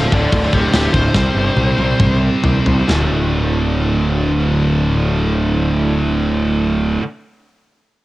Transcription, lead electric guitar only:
Already playing: C5 F5
0.14 A4 D5
0.32 A4 D5
0.53 G4 C5
0.72 G4 C5
0.93 C5

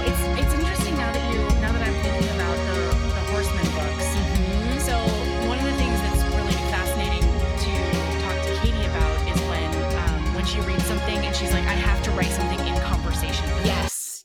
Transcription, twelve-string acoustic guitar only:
Already playing: G#3 C#4 G#4
0.07 F3
0.25 G#3
0.42 G#4
0.60 C#4
0.78 G#3
0.96 G#4
1.14 C#4
1.32 G#3
1.49 A#3
1.67 A#3
1.85 G4
2.03 C#4
2.21 A#3
2.39 G4
2.57 C#4
2.74 A#3
2.92 A#3
3.09 A#3
3.27 G4
3.46 C#4
3.63 A#3
3.82 G4
3.99 C#4
4.17 A#3
4.35 F3
4.53 G#3
4.71 G#4
4.89 C#4
5.07 G#3
5.25 G#4
5.42 C#4
5.60 G#3
5.78 F3
5.97 G#3
6.14 G#4
6.32 C#4
6.50 G#3
6.68 G#4
6.86 C#4
7.04 G#3
7.22 A#3
7.39 A#3
7.57 G4
7.75 C#4
7.93 A#3
8.11 G4
8.29 C#4
8.47 A#3
8.65 A#3
8.83 A#3
9.01 G4
9.18 C#4
9.36 A#3
9.55 G4
9.72 C#4
9.90 A#3
10.07 F3
10.26 G#3
10.44 G#4
10.61 C#4
10.80 G#3
10.97 G#4
11.15 C#4
11.33 G#3
11.51 F3
11.69 G#3
11.86 G#4
12.04 C#4
12.22 G#3
12.40 G#4
12.58 C#4
12.76 G#3
12.93 A#3
13.11 A#3
13.29 G4
13.47 C#4
13.65 A#3
13.82 G4

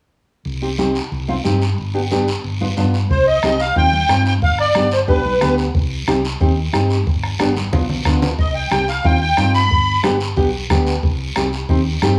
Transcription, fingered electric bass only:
0.45 C2
1.12 C2
1.45 G2
1.78 G1
2.44 G1
2.78 G2
3.10 C2
3.43 C2
3.76 D#2
4.09 G2
4.42 G1
4.75 G1
5.08 B1
5.42 D2
5.75 C2
6.08 C2
6.41 D#2
6.74 G2
7.07 G1
7.40 G1
7.73 B1
8.05 D2
8.38 C2
8.71 C2
9.05 D#2
9.38 G2
9.70 G1
10.04 G1
10.37 B1
10.70 D2
11.03 C2
11.37 C2
11.69 D#2
12.02 G2

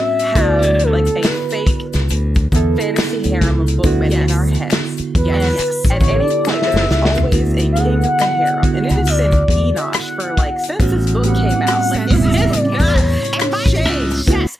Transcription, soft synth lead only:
Already playing: E5
0.40 D5
0.83 A4
1.26 B4
5.17 B4
5.90 C#5
6.19 D5
6.47 E5
7.72 F5
7.79 F#5
9.09 D5
9.78 E5
9.96 F#5
11.26 F#5
12.13 E5
12.56 D5
12.93 C5
12.99 C#5

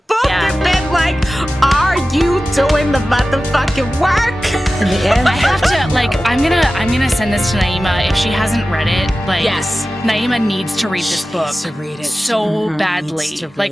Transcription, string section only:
0.24 D#3 G3 C4 G4
2.21 D3 A#3
4.18 F#3 A3 F#4
6.13 C3 F3 F4
8.10 D3 G3 A#3 G4

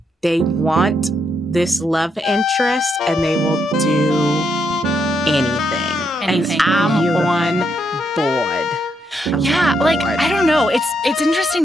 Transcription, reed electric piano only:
0.39 F2 D#3 G3 A3 C4
0.76 F2 D#3 G3 A3 C4
3.35 D3 F3 G#3 C4
3.72 D3 F3 G#3 C4
4.83 F2 D#3 G3 A3 C4
6.29 A#2 F3 G#3 C4 D4
6.66 A#2 F3 G#3 C4 D4
9.26 D#2 F3 G3 A#3 C#4
9.62 D#2 F3 G3 A#3 C#4

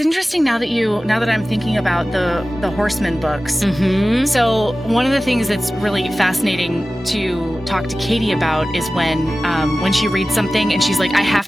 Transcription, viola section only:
0.26 A3 D4
4.26 G3 D4
8.27 A3 D4
8.43 A3 D4
8.60 A3 D4
8.76 A3 D4
8.93 A3 D4
9.09 A3 D4
9.26 A3 D4
9.44 A3 D4
9.60 A3 D4
9.77 A3 D4
9.93 A3 D4
10.10 A3 D4
10.27 A3 D4
10.44 A3 D4
10.61 A3 D4
10.77 A3 D4
10.93 A3 D4
11.10 A3 D4
11.26 A3 D4

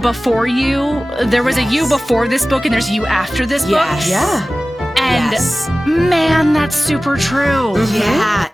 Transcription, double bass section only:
0.02 B1
0.32 C2
0.62 C2
0.91 C2
1.22 C2
1.51 C2
1.81 C2
2.10 C2
2.41 C2
2.71 C2
3.01 C2
3.31 C2
3.60 C2
3.90 D2
4.20 D2
4.50 D2
4.80 D2
5.09 E1
5.39 E1
5.68 E1
5.98 E1
6.28 E1
6.57 E1
6.87 E1
7.16 E1
7.46 E1
7.76 E1
8.05 E1
8.35 E1

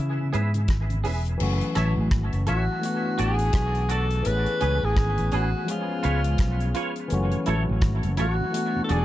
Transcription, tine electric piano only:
Already playing: E3 B3 C#4 G#4
1.37 E3 F#3 A3
1.41 C#4 F#4
2.79 E3 A3 B3
2.84 D4 F#4
4.22 E3 A3 B3
4.27 C#4 G#4
5.64 F3 G#3 B3
5.69 C#4 G#4
7.08 E3 F#3 A3
7.13 C#4 F#4
8.51 E3 A3 B3
8.55 D4 F#4

